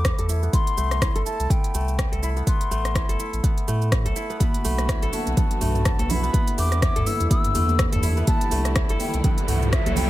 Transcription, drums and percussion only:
0.05 kick, cross-stick, closed hi-hat, shaker
0.19 closed hi-hat, shaker
0.29 shaker
0.43 shaker
0.53 kick, closed hi-hat, shaker
0.67 closed hi-hat, shaker
0.78 shaker
0.91 cross-stick, closed hi-hat, shaker
1.02 kick, cross-stick, closed hi-hat, shaker
1.16 closed hi-hat, shaker
1.26 shaker
1.40 closed hi-hat, shaker
1.50 kick, closed hi-hat, shaker
1.64 closed hi-hat, shaker
1.74 shaker
1.88 shaker
1.99 kick, cross-stick, closed hi-hat, shaker
2.13 closed hi-hat, shaker
2.23 shaker
2.37 shaker
2.47 kick, closed hi-hat, shaker
2.61 closed hi-hat, shaker
2.71 shaker
2.85 cross-stick, closed hi-hat, shaker
2.95 kick, cross-stick, closed hi-hat, shaker
3.09 closed hi-hat, shaker
3.20 shaker
3.33 closed hi-hat, shaker
3.44 kick, closed hi-hat, shaker
3.58 closed hi-hat, shaker
3.68 shaker
3.82 shaker
3.92 kick, cross-stick, closed hi-hat, shaker
4.06 closed hi-hat, shaker
4.16 shaker
4.30 shaker
4.40 kick, closed hi-hat, high conga, shaker
4.54 closed hi-hat, shaker
4.65 open hi-hat, shaker
4.78 cross-stick, closed hi-hat, shaker
4.89 kick, cross-stick, closed hi-hat, shaker
5.02 closed hi-hat, shaker
5.13 open hi-hat, high conga, shaker
5.27 closed hi-hat, shaker
5.37 kick, closed hi-hat, high conga, low conga, shaker
5.51 closed hi-hat, shaker
5.61 mid tom, open hi-hat, shaker
5.75 mid tom, shaker
5.85 kick, cross-stick, closed hi-hat, shaker
5.99 closed hi-hat, high conga, shaker
6.10 open hi-hat, high conga, low conga, shaker
6.24 shaker
6.34 kick, closed hi-hat, high conga, shaker
6.47 closed hi-hat, shaker
6.58 open hi-hat, shaker
6.72 cross-stick, closed hi-hat, shaker
6.82 kick, cross-stick, closed hi-hat, shaker
6.96 closed hi-hat, mid tom, shaker
7.07 open hi-hat, high conga, shaker
7.20 closed hi-hat, shaker
7.31 kick, closed hi-hat, high conga, shaker
7.44 closed hi-hat, mid tom, shaker
7.55 open hi-hat, high conga, shaker
7.69 high conga, shaker
7.79 kick, cross-stick, closed hi-hat, shaker
7.92 closed hi-hat, mid tom, high conga, shaker
8.03 open hi-hat, shaker
8.17 shaker
8.27 kick, closed hi-hat, high conga, shaker
8.41 closed hi-hat, shaker
8.51 open hi-hat, shaker
8.65 cross-stick, closed hi-hat, shaker
8.76 kick, cross-stick, closed hi-hat, shaker
8.89 closed hi-hat, shaker
9.00 open hi-hat, high conga, shaker
9.14 closed hi-hat, shaker
9.24 kick, closed hi-hat, high conga, low conga, shaker
9.38 closed hi-hat, shaker
9.48 mid tom, open hi-hat, shaker
9.62 mid tom, shaker
9.73 kick, cross-stick, closed hi-hat, shaker
9.86 closed hi-hat, high conga, shaker
9.96 open hi-hat, high conga, low conga, shaker

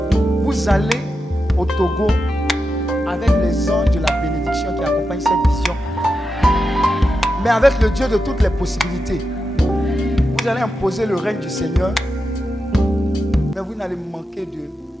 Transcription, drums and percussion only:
0.12 kick, closed hi-hat
0.51 closed hi-hat
0.71 kick
0.91 finger snap, closed hi-hat
1.50 kick
1.70 closed hi-hat
2.09 kick, closed hi-hat
2.49 finger snap, closed hi-hat
2.88 closed hi-hat
3.28 kick, closed hi-hat
3.67 closed hi-hat
3.87 kick
4.07 finger snap, closed hi-hat
4.86 closed hi-hat
5.25 closed hi-hat
5.45 kick
5.65 finger snap, closed hi-hat
6.04 closed hi-hat
6.43 kick, closed hi-hat
6.83 closed hi-hat
7.02 kick
7.22 finger snap, closed hi-hat
7.81 kick
8.01 closed hi-hat
8.40 kick, closed hi-hat
8.80 finger snap, closed hi-hat
9.19 closed hi-hat
9.59 kick, closed hi-hat
9.98 closed hi-hat
10.18 kick
10.38 finger snap, closed hi-hat
11.17 closed hi-hat
11.57 closed hi-hat
11.76 kick
11.96 finger snap, closed hi-hat
12.35 closed hi-hat
12.75 kick, closed hi-hat
13.14 closed hi-hat
13.34 kick

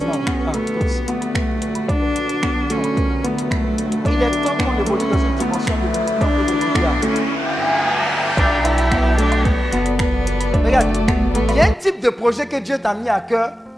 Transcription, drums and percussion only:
0.00 closed hi-hat
0.13 closed hi-hat
0.27 finger snap, kick, closed hi-hat
0.54 closed hi-hat
0.67 closed hi-hat
0.81 kick, closed hi-hat
1.08 closed hi-hat
1.22 closed hi-hat
1.35 finger snap, kick, closed hi-hat
1.62 closed hi-hat
1.75 closed hi-hat
1.89 kick, closed hi-hat
2.16 closed hi-hat
2.29 closed hi-hat
2.43 finger snap, kick, closed hi-hat
2.70 closed hi-hat
2.84 closed hi-hat
2.97 kick, closed hi-hat
3.25 closed hi-hat
3.38 closed hi-hat
3.51 finger snap, kick, closed hi-hat
3.78 closed hi-hat
3.92 closed hi-hat
4.05 kick, closed hi-hat
4.33 closed hi-hat
4.46 closed hi-hat
4.59 finger snap, kick, closed hi-hat
4.86 closed hi-hat
5.00 closed hi-hat
5.13 kick, closed hi-hat
5.40 closed hi-hat
5.54 closed hi-hat
5.67 finger snap, kick, closed hi-hat
5.94 closed hi-hat
6.08 closed hi-hat
6.21 kick, closed hi-hat
6.48 closed hi-hat
6.61 closed hi-hat
6.75 finger snap, kick, closed hi-hat
7.02 closed hi-hat
7.16 closed hi-hat
8.37 kick, closed hi-hat
8.65 closed hi-hat, low woodblock
8.78 closed hi-hat
8.91 finger snap, kick, closed hi-hat
9.19 closed hi-hat
9.32 closed hi-hat, low woodblock
9.45 kick, closed hi-hat
9.73 closed hi-hat
9.86 closed hi-hat
9.99 finger snap, kick, closed hi-hat
10.27 closed hi-hat
10.41 closed hi-hat
10.54 kick, closed hi-hat
10.81 closed hi-hat
10.95 closed hi-hat
11.08 finger snap, kick, closed hi-hat
11.35 closed hi-hat
11.49 closed hi-hat, low woodblock
11.62 kick, closed hi-hat

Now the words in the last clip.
Non. Ah, toi aussi. Non. Il est temps qu'on évolue dans une dimension de millions et de milliards. Regarde, il y a un type de projet que Dieu t'a mis à cœur